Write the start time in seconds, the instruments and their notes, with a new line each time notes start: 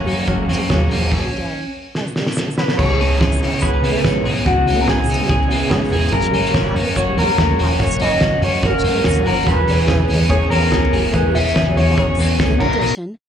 Already playing: clean electric guitar F#2 F#4, reed electric piano A#3 C#4 F#4 A#4
0.05 picked electric bass F#2, overdriven electric guitar C#3 F#3 A#3 C#4, clean electric guitar C#4, hi-hat pedal, open hi-hat
0.27 picked electric bass F#1, clean electric guitar F#3, reed electric piano A#3 C#4 F#4 A#4, kick, hi-hat pedal, open hi-hat
0.48 picked electric bass F#2, overdriven electric guitar C#3 F#3 A#3 C#4, clean electric guitar F#4, hi-hat pedal, open hi-hat
0.68 picked electric bass D#2, overdriven electric guitar C#3 F#3 A#3 C#4, reed electric piano A#3 C#4 F#4 G#4, clean electric guitar C#4, kick, snare, hi-hat pedal, open hi-hat
0.89 picked electric bass E1, clean electric guitar A#3, hi-hat pedal, open hi-hat
1.12 kick, crash
1.95 snare
2.16 snare
2.26 snare
2.37 snare
2.58 clean electric guitar B4, snare
2.68 snare
2.78 picked electric bass C#2, overdriven electric guitar C#3 G#3 B3 E4, clean electric guitar C#3 C#5, reed electric piano B3 C#4 E4 G#4, kick, crash
2.99 picked electric bass C#2, clean electric guitar C#4, hi-hat pedal, open hi-hat
3.09 overdriven electric guitar G#3 B3 E4
3.19 picked electric bass C#2, reed electric piano B3 C#4 E4 G#4, clean electric guitar G#4, kick, snare, hi-hat pedal, open hi-hat
3.29 overdriven electric guitar G#3 B3 E4
3.40 picked electric bass C#3, clean electric guitar C#4, hi-hat pedal, open hi-hat
3.61 picked electric bass C#2, reed electric piano B3 C#4 E4 G#4, clean electric guitar F#4 B4, kick, hi-hat pedal, open hi-hat
3.74 clean electric guitar G#4
3.82 overdriven electric guitar C#3 G#3 B3 E4, picked electric bass C#3, clean electric guitar B3, hi-hat pedal, open hi-hat
4.03 picked electric bass G#2, overdriven electric guitar C#3 G#3 B3 E4, reed electric piano B3 C#4 E4 B4, clean electric guitar C#4, kick, snare, hi-hat pedal, open hi-hat
4.24 picked electric bass B1, overdriven electric guitar C#3 G#3 B3 E4, clean electric guitar G#4, hi-hat pedal, open hi-hat
4.45 picked electric bass C#2, overdriven electric guitar C#3 G#3 B3 E4, clean electric guitar C#3 F#4, reed electric piano B3 C#4 E4 G#4, kick, hi-hat pedal, open hi-hat
4.65 picked electric bass C#2, clean electric guitar C#4, hi-hat pedal, open hi-hat
4.76 overdriven electric guitar G#3 B3 E4
4.81 clean electric guitar A#4
4.87 picked electric bass C#2, reed electric piano B3 C#4 E4 G#4, clean electric guitar G#4, kick, snare, hi-hat pedal, open hi-hat
4.97 overdriven electric guitar G#3 B3 E4
5.07 picked electric bass C#3, clean electric guitar C#4, hi-hat pedal, open hi-hat
5.28 picked electric bass C#2, reed electric piano B3 C#4 E4 G#4, clean electric guitar G#4, kick, hi-hat pedal, open hi-hat
5.49 overdriven electric guitar C#3 G#3 B3 E4, picked electric bass C#3, clean electric guitar B3, hi-hat pedal, open hi-hat
5.70 picked electric bass G#2, overdriven electric guitar C#3 G#3 B3 E4, reed electric piano B3 C#4 E4 G#4, clean electric guitar C#4, kick, snare, hi-hat pedal, open hi-hat
5.91 picked electric bass E1, overdriven electric guitar C#3 G#3 B3 E4, clean electric guitar G#4, hi-hat pedal, open hi-hat
6.12 picked electric bass F#1, clean electric guitar F#2 A#4, overdriven electric guitar F#3 A#3 C#4 F#4, reed electric piano A#3 C#4 F#4 A#4, kick, hi-hat pedal, open hi-hat
6.33 picked electric bass F#1, clean electric guitar C#4, hi-hat pedal, open hi-hat
6.44 overdriven electric guitar A#3 C#4 F#4
6.54 picked electric bass F#1, reed electric piano A#3 C#4 F#4 A#4, clean electric guitar F#4, kick, snare, hi-hat pedal, open hi-hat
6.65 overdriven electric guitar A#3 C#4 F#4
6.75 picked electric bass F#2, clean electric guitar C#4, hi-hat pedal, open hi-hat
6.95 picked electric bass F#1, reed electric piano A#3 C#4 F#4 C#5, clean electric guitar F#4 C#5, kick, hi-hat pedal, open hi-hat
7.17 picked electric bass F#2, overdriven electric guitar F#3 A#3 C#4 F#4, clean electric guitar A#3 A#4, hi-hat pedal, open hi-hat
7.37 picked electric bass D#2, overdriven electric guitar F#3 A#3 C#4, reed electric piano A#3 C#4 F#4 A#4, clean electric guitar C#4, kick, snare, hi-hat pedal, open hi-hat
7.42 overdriven electric guitar F#4
7.58 picked electric bass E1, overdriven electric guitar F#3 A#3 C#4 F#4, clean electric guitar F#4, hi-hat pedal, open hi-hat
7.79 picked electric bass F#1, clean electric guitar F#2 C#5, overdriven electric guitar F#3 A#3 C#4 F#4, reed electric piano A#3 C#4 F#4 A#4, kick, hi-hat pedal, open hi-hat
8.01 picked electric bass F#1, clean electric guitar C#4 D#5, hi-hat pedal, open hi-hat
8.11 overdriven electric guitar A#3 C#4 F#4
8.20 picked electric bass F#1, reed electric piano A#3 C#4 F#4 A#4, clean electric guitar F#4, kick, snare, hi-hat pedal, open hi-hat
8.31 overdriven electric guitar A#3 C#4 F#4
8.42 picked electric bass F#2, clean electric guitar C#4 C#5, hi-hat pedal, open hi-hat
8.62 picked electric bass F#1, reed electric piano A#3 C#4 F#4 A#4, clean electric guitar F#4 A#4, kick, hi-hat pedal, open hi-hat
8.84 picked electric bass F#2, overdriven electric guitar F#3 A#3 C#4 F#4, clean electric guitar A#3, hi-hat pedal, open hi-hat
9.04 picked electric bass D#2, overdriven electric guitar F#3 A#3 C#4 F#4, reed electric piano A#3 C#4 F#4 A#4, clean electric guitar C#4, kick, snare, hi-hat pedal, open hi-hat
9.26 picked electric bass F#1, overdriven electric guitar F#3 A#3 C#4 F#4, clean electric guitar F#4 A#4, hi-hat pedal, open hi-hat
9.46 picked electric bass E1, overdriven electric guitar E3 B3 C#4 G#4, clean electric guitar E3 B4, reed electric piano B3 C#4 E4 G#4, kick, hi-hat pedal, open hi-hat
9.67 picked electric bass E1, clean electric guitar C#4, hi-hat pedal, open hi-hat
9.77 overdriven electric guitar B3 C#4 G#4
9.88 picked electric bass E1, reed electric piano B3 C#4 E4 G#4, clean electric guitar G#4, kick, snare, hi-hat pedal, open hi-hat
9.99 overdriven electric guitar B3 C#4 G#4
10.08 picked electric bass E2, clean electric guitar C#4, hi-hat pedal, open hi-hat
10.29 picked electric bass E1, reed electric piano B3 C#4 E4 G#4, clean electric guitar G#4 C#5, kick, hi-hat pedal, open hi-hat
10.50 picked electric bass E2, overdriven electric guitar E3 B3 C#4 G#4, clean electric guitar B3 A#4, hi-hat pedal, open hi-hat
10.71 picked electric bass C#2, overdriven electric guitar E3 B3 C#4 G#4, reed electric piano B3 C#4 E4 G#4, clean electric guitar C#4, kick, snare, hi-hat pedal, open hi-hat
10.91 picked electric bass F#1, overdriven electric guitar E3 B3 C#4, clean electric guitar G#4, hi-hat pedal, open hi-hat
10.96 overdriven electric guitar G#4
11.12 picked electric bass E1, clean electric guitar E3 B4, overdriven electric guitar E3 B3 C#4 G#4, reed electric piano B3 C#4 E4 G#4, kick, hi-hat pedal, open hi-hat
11.34 picked electric bass E1, clean electric guitar C#4 E5, hi-hat pedal, open hi-hat
11.46 overdriven electric guitar B3 C#4 G#4
11.54 picked electric bass E1, reed electric piano B3 C#4 E4 G#4, clean electric guitar G#4, kick, snare, hi-hat pedal, open hi-hat
11.67 overdriven electric guitar B3 C#4 G#4
11.76 picked electric bass E2, clean electric guitar C#4 C#5, hi-hat pedal, open hi-hat
11.97 picked electric bass E1, reed electric piano B3 C#4 E4 F#4, clean electric guitar G#4 C#5, kick, hi-hat pedal, open hi-hat
12.17 picked electric bass E2, overdriven electric guitar E3 B3 C#4 G#4, clean electric guitar B3, hi-hat pedal, open hi-hat
12.38 picked electric bass C#2, overdriven electric guitar E3 B3 C#4 G#4, reed electric piano B3 C#4 E4 G#4, clean electric guitar C#4, kick, snare, hi-hat pedal, open hi-hat
12.59 picked electric bass B1, clean electric guitar B2 A#4, overdriven electric guitar F#3 A#3 D#4 F#4, reed electric piano B3 D#4 F#4 A#4, kick, crash
12.80 overdriven electric guitar B2 F#3 A#3 D#4 F#4, clean electric guitar B2, hi-hat pedal, open hi-hat